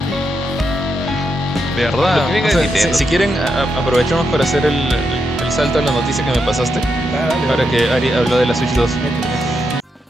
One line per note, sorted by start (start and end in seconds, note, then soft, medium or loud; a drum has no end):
0.00 0.10 F#2 medium
0.00 1.09 F#2 medium
0.00 0.11 C#3 medium
0.00 0.12 F#3 medium
0.00 0.12 A#3 medium
0.00 0.59 A#3 medium
0.00 2.48 A#3 medium
0.00 0.13 C#4 medium
0.00 2.48 F#4 medium
0.00 2.49 E5 medium
0.00 0.16 G#5 loud
0.11 0.54 F#1 medium
0.11 0.58 F#2 medium
0.11 0.59 C#3 medium
0.11 2.03 E3 medium
0.11 0.60 F#3 medium
0.11 0.60 A#3 medium
0.11 0.60 C#4 loud
0.11 0.57 C#5 medium
0.59 1.02 F#1 medium
0.59 1.55 F#2 loud
0.59 1.55 C#3 loud
0.59 1.56 F#3 medium
0.59 1.55 A#3 medium
0.59 1.57 A#3 loud
0.59 1.57 C#4 loud
0.59 0.96 E5 medium
0.59 kick medium
0.96 1.09 D#5 medium
1.08 1.50 F#1 medium
1.08 2.52 C#4 medium
1.08 2.03 G#5 medium
1.56 2.39 F#1 medium
1.56 2.02 F#2 medium
1.56 2.03 C#3 medium
1.56 2.04 F#3 medium
1.56 2.52 A#3 medium
1.56 2.04 A#3 medium
1.56 2.05 C#4 loud
1.56 snare loud
2.02 2.49 F#2 medium
2.02 2.49 C#3 medium
2.02 2.52 E3 medium
2.02 2.50 F#3 medium
2.02 2.50 A#3 medium
2.02 2.50 C#4 loud
2.02 2.51 F#5 loud
2.02 2.48 A#5 medium
2.51 2.94 E1 medium
2.51 2.98 E2 medium
2.51 4.92 E2 medium
2.51 2.99 B2 loud
2.51 2.99 E3 loud
2.51 6.32 G#3 medium
2.51 9.80 F#4 medium
2.51 3.44 E5 medium
2.51 6.32 E5 medium
2.51 kick loud
2.51 crash loud
2.99 3.42 E1 medium
2.99 3.45 E2 medium
2.99 3.46 B2 loud
2.99 3.47 E3 loud
2.99 4.92 F#4 medium
2.99 kick medium
2.99 ride medium
3.47 3.91 E1 medium
3.47 3.94 E2 medium
3.47 3.95 B2 medium
3.47 3.95 E3 medium
3.47 4.43 G#3 medium
3.47 4.46 G#5 loud
3.47 ride loud
3.94 4.38 E1 medium
3.94 4.41 E2 medium
3.94 4.42 B2 medium
3.94 4.43 E3 medium
3.94 6.36 F#3 medium
3.94 ride medium
4.42 4.86 E1 medium
4.42 4.89 E2 medium
4.42 4.90 B2 medium
4.42 4.91 E3 medium
4.42 5.88 G#3 medium
4.42 5.38 F#5 loud
4.42 snare loud
4.42 ride loud
4.90 5.34 E1 medium
4.90 5.37 E2 medium
4.90 5.38 B2 medium
4.90 5.39 E3 medium
4.90 6.85 F#4 medium
4.90 kick medium
4.90 ride medium
5.38 5.82 E1 medium
5.38 5.85 E2 loud
5.38 5.86 B2 loud
5.38 5.87 E3 loud
5.38 6.36 B3 medium
5.38 5.89 E5 medium
5.38 ride loud
5.63 snare soft
5.86 6.30 C#2 medium
5.86 6.32 E2 medium
5.86 6.33 B2 medium
5.86 6.33 E3 loud
5.86 6.36 G#3 medium
5.86 6.37 G#5 loud
5.86 ride medium
6.34 6.78 D#2 medium
6.34 6.82 B2 loud
6.34 7.79 D#3 medium
6.34 6.84 F#3 medium
6.34 9.80 B3 medium
6.34 6.83 B3 loud
6.34 9.80 D#5 medium
6.34 7.35 F#5 loud
6.34 kick loud
6.34 ride loud
6.83 7.26 D#2 medium
6.83 7.30 B2 loud
6.83 7.31 F#3 loud
6.83 7.31 B3 loud
6.83 8.76 F#4 medium
6.83 kick medium
6.83 ride medium
7.30 7.74 D#2 medium
7.30 7.78 B2 medium
7.30 7.80 F#3 loud
7.30 8.28 B3 medium
7.30 7.79 B3 loud
7.30 8.23 A#5 loud
7.30 ride loud
7.79 8.22 D#2 medium
7.79 8.26 B2 medium
7.79 9.80 D#3 medium
7.79 8.27 F#3 loud
7.79 8.27 B3 medium
7.79 ride medium
8.26 8.70 D#2 medium
8.26 8.74 B2 loud
8.26 8.76 F#3 medium
8.26 8.75 B3 loud
8.26 9.71 B3 medium
8.26 9.22 G#5 loud
8.26 snare loud
8.26 ride loud
8.75 9.18 D#2 loud
8.75 9.22 B2 medium
8.75 9.24 F#3 loud
8.75 9.24 B3 loud
8.75 9.80 F#4 medium
8.75 kick medium
8.75 ride medium
9.22 9.66 D#2 medium
9.22 9.71 B2 loud
9.22 9.73 F#3 loud
9.22 9.72 B3 loud
9.22 9.80 D#4 medium
9.22 9.80 F#5 medium
9.22 ride loud
9.70 9.80 B2 medium
9.70 9.80 C#3 medium
9.70 9.80 F#3 medium
9.70 9.80 B3 medium
9.70 ride medium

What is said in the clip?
Que De verdad, Lo que venga o sea, de Nintendo. si, si quieren, a- aprovechamos para hacer el, el- el salto a la noticia que me pasaste. Ah, dale, Ahora dale. que Ari habló de la Switch 2. Métele, métele.